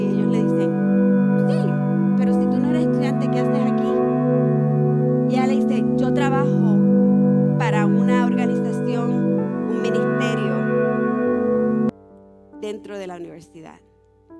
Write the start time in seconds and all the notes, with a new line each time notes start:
Already playing: D3 G3 B3 E4 B4
2.50 D3 A3 F#4 B4
5.86 D3 G3 E4
9.21 D3 A3 B3 F#4 B4